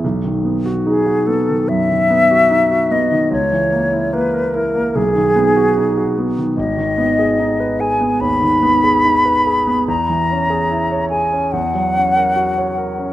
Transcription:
<<
  \new Staff \with { instrumentName = "Flute" } { \time 4/4 \key b \mixolydian \tempo 4 = 73 r4 gis'8 a'8 e''4. dis''8 | cis''4 b'8 ais'8 gis'4. r8 | \key gis \minor dis''4. gis''8 b''2 | ais''4. gis''8 fis''2 | }
  \new Staff \with { instrumentName = "Grand piano" } { \time 4/4 \key b \mixolydian b,,16 dis16 b16 fis'16 dis'16 fis'16 b16 dis16 fis,16 dis16 b16 fis'16 dis'16 fis'16 b16 dis16 | cis,16 e16 ais16 e'16 ais16 ais'16 e'16 ais16 b,,16 dis16 b16 fis'16 dis'16 fis'16 b16 dis16 | \key gis \minor gis,,16 dis16 b16 gis'16 dis'16 b'16 gis'16 b16 dis,16 dis16 b16 gis'16 dis'16 b'16 gis'16 b16 | e,16 e16 cis'16 gis'16 e'16 cis''16 gis'16 cis'16 e,16 fis16 cis'16 ais'16 fis'16 cis''16 ais'16 cis'16 | }
>>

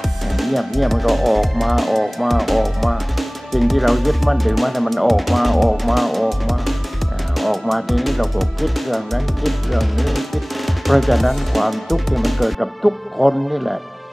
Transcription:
<<
  \new Staff \with { instrumentName = "Sub bass" } { \clef bass \time 4/4 \key ees \dorian \tempo 4 = 172 ees,,8. bes,,16 r4 ges,,4. r16 f,,16~ | f,,8. c,16 r4. aes,,16 r16 f,,4 | ees,,8. bes,,16 r4 ges,,4.~ ges,,16 des,16~ | des,8. aes,,16 r4. f,16 r16 f,16 r16 aes,,16 des,16 |
ees,,8. bes,,16 r4 ges,,4. r16 f,,16~ | f,,8. c,16 r4. aes,,16 r16 f,,4 | ees,,8. bes,,16 r4 ges,,4.~ ges,,16 des,16~ | des,8. aes,,16 r4. f,16 r16 f,16 r16 aes,,16 des,16 |
ees,,8. bes,,16 r4 ges,,4. r16 f,,16 | }
  \new DrumStaff \with { instrumentName = "Drums" } \drummode { \time 4/4 <cymc hh bd>8 <hh sn>16 <hh sn>16 <hh sn>16 sn16 <hh sn>8 hh16 sn16 <hh bd>16 sn16 <hh sn>8 <hh hho sn>16 sn16 | <hh bd>8 <hh sn>16 hh16 <hh sn>8 hh8 hh8 <hh bd>16 sn16 <hh sn>16 sn16 hh16 hh16 | <hh bd>8 <hh sn>16 <hh sn>16 <hh sn>16 sn16 <hh sn>8 hh16 sn16 <hh bd>16 sn16 <hh sn>8 <hh hho sn>16 sn16 | <hh bd>8 <hh sn>16 hh16 <hh sn>8 <hh sn>8 hh8 <hh bd>16 sn16 <hh sn>16 <hh sn>16 <hh sn>16 hh16 |
<hh bd>8 <hh sn>16 <hh sn>16 <hh sn>16 sn16 <hh sn>8 hh16 sn16 <hh bd>16 sn16 <hh sn>8 <hh hho sn>16 sn16 | <hh bd>8 <hh sn>16 hh16 <hh sn>8 hh8 hh8 <hh bd>16 sn16 <hh sn>16 sn16 hh16 hh16 | <hh bd>8 <hh sn>16 <hh sn>16 <hh sn>16 sn16 <hh sn>8 hh16 sn16 <hh bd>16 sn16 <hh sn>8 <hh sn>16 sn16 | <hh bd sn>16 sn16 <hh sn>16 <hh sn>16 <hh sn>16 hh16 <hh bd sn>16 sn16 <hh sn>32 <hh sn>32 <hh sn>32 <hh sn>32 <hh bd sn>16 sn16 <hh sn>16 <bd sn>16 <hh sn>16 <hh sn>32 <hh sn>32 |
<cymc hh bd>8 <hh sn>16 <hh sn>16 <hh sn>16 sn16 <hh sn>8 hh16 sn16 <hh bd>16 sn16 <hh sn>8 <hh hho sn>16 sn16 | }
>>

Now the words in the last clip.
เงียบเงียบมันก็ออกมาออกมาออกมาสิ่งที่เรายึดมั่นถือมั่นน่ะมันออกมาออกมาออกมาออกมาทีนี้เราก็คิดเรื่องนั้นคิดเรื่องนี้คิดราะฉะนั้นความทุกข์ที่มันเกิดกับทุกคนนี่แหละ